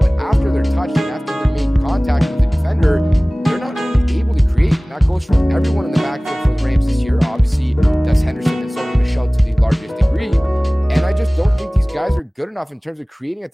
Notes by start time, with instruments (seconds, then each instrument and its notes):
Already playing: upright piano D#3 F#3 A3 D#4 B4
0.01 fingered electric bass C#2, upright piano C#5, kick, closed hi-hat
0.19 upright piano C#4 A4
0.31 fingered electric bass C#2, upright piano C#3 E3, vibraphone C#4 C#5, kick, closed hi-hat
0.35 upright piano G#3 B3
0.40 upright piano D4
0.46 upright piano D#4
0.64 closed hi-hat
0.84 vibraphone D#4 D#5
0.95 saxophone section E3 C#4 G#4, snare, closed hi-hat
1.27 saxophone section E3 C#4 G#4, closed hi-hat
1.45 fingered electric bass G#1, kick
1.58 vibraphone C#4 C#5, closed hi-hat
1.76 kick
1.89 vibraphone B3 B4, closed hi-hat
2.08 fingered electric bass C#2
2.17 upright piano C#3 G#3 B3 E4, snare, closed hi-hat
2.22 upright piano D#4
2.39 kick
2.52 fingered electric bass D#2, closed hi-hat
2.77 upright piano E3 F#3
2.82 fingered electric bass E2, upright piano G#3 B3, vibraphone D#4 D#5, kick, closed hi-hat
2.86 upright piano D#4
3.12 kick, closed hi-hat
3.31 vibraphone B3 B4
3.44 saxophone section E3 D#4 G#4, snare, closed hi-hat
3.76 saxophone section E3 D#4 G#4, closed hi-hat
3.95 fingered electric bass C#2, kick
4.08 closed hi-hat
4.39 kick, closed hi-hat
4.58 fingered electric bass D#2, kick
4.71 snare, closed hi-hat
5.01 fingered electric bass D#2, kick, closed hi-hat
5.29 upright piano F#3 A3
5.33 fingered electric bass D#2, vibraphone C#4 C#5, upright piano D#4 F#4, kick, closed hi-hat
5.64 closed hi-hat
5.80 vibraphone D#4 D#5
5.95 saxophone section D#3 A3 F#4, snare, closed hi-hat
6.25 saxophone section D#3 A3 F#4, closed hi-hat
6.45 fingered electric bass A1, kick
6.58 vibraphone C#4 C#5, closed hi-hat
6.76 kick
6.88 vibraphone B3 B4, closed hi-hat
7.08 fingered electric bass C#2
7.21 snare, closed hi-hat
7.39 kick
7.52 fingered electric bass D2, closed hi-hat
7.77 upright piano D#3 F#3
7.82 fingered electric bass D#2, upright piano A3 D#4, vibraphone D#4 D#5, kick, closed hi-hat
7.86 upright piano F#4
8.12 kick, closed hi-hat
8.33 vibraphone B3 B4
8.45 saxophone section D#3 A3 F#4, snare, closed hi-hat
8.75 saxophone section D#3 A3 F#4, closed hi-hat
8.95 fingered electric bass B1, kick
9.08 closed hi-hat
9.39 kick, closed hi-hat
9.58 fingered electric bass C#2, kick
9.71 snare, closed hi-hat
9.89 upright piano D#4 B4
10.01 fingered electric bass C#2, upright piano C#5, kick, closed hi-hat
10.19 upright piano C#4 A4
10.29 upright piano E3 G#3, vibraphone C#5 C#6, kick, closed hi-hat
10.33 fingered electric bass C#2, upright piano B3 D#4
10.38 upright piano F4
10.44 upright piano F#4
10.65 closed hi-hat
10.83 vibraphone D#5 D#6
10.95 snare, closed hi-hat
11.27 open hi-hat
11.45 fingered electric bass B1, kick
11.58 vibraphone C#5 C#6, closed hi-hat
11.76 kick
11.89 vibraphone B4 B5, closed hi-hat
12.09 fingered electric bass C#2